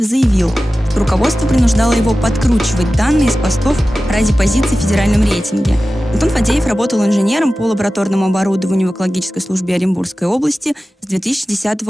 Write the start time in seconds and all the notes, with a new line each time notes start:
0.23 A1 A3 E4 C5, kick, closed hi-hat, ride, tambourine
0.40 closed hi-hat, ride
0.48 tambourine
0.56 snare, closed hi-hat, ride, tambourine
0.73 closed hi-hat, ride
0.82 G#1
0.90 closed hi-hat, ride, tambourine
1.07 A1, kick, snare, closed hi-hat, ride, tambourine
1.16 snare, tambourine
1.24 snare, closed hi-hat, ride, tambourine
1.33 ride, tambourine
1.41 closed hi-hat, open hi-hat
1.50 tambourine
1.58 kick, closed hi-hat, ride, tambourine
1.67 ride
1.75 kick, closed hi-hat, ride, tambourine
1.84 tambourine
1.92 snare, closed hi-hat, ride, tambourine
2.01 G#1
2.09 closed hi-hat, ride
2.26 G1, closed hi-hat, ride, tambourine
2.34 ride
2.43 kick, closed hi-hat, ride, tambourine
2.51 snare, tambourine
2.60 A1, snare, closed hi-hat, ride, tambourine
2.68 ride, tambourine
2.77 closed hi-hat, ride
2.85 tambourine
2.94 A1 D4, kick, closed hi-hat, ride, tambourine
3.11 closed hi-hat, ride
3.19 tambourine
3.28 snare, closed hi-hat, ride, tambourine
3.45 snare, closed hi-hat, ride
3.62 closed hi-hat, ride, tambourine
3.70 snare, ride
3.79 E1, kick, snare, closed hi-hat, tambourine
3.87 ride, tambourine
3.95 snare, closed hi-hat, ride, tambourine
4.04 ride, tambourine
4.12 closed hi-hat, open hi-hat
4.21 tambourine
4.29 A1, kick, closed hi-hat, ride, tambourine
4.38 ride
4.46 kick, closed hi-hat, ride, tambourine
4.55 tambourine
4.63 snare, closed hi-hat, ride, tambourine
4.80 E2, closed hi-hat, ride
4.97 A1, closed hi-hat, ride, tambourine
5.06 ride
5.14 kick, closed hi-hat, ride, tambourine
5.23 snare, tambourine
5.31 snare, closed hi-hat, ride, tambourine
5.40 ride, tambourine
5.48 closed hi-hat, ride
5.56 tambourine
5.65 A1 A3 E4 C5, kick, crash
6.50 cross-stick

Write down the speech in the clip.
заявил, что руководство принуждало его подкручивать данные с постов ради позиций в федеральном рейтинге. Антон Фадеев работал инженером по лабораторному оборудованию в экологической службе Оренбургской области с 2010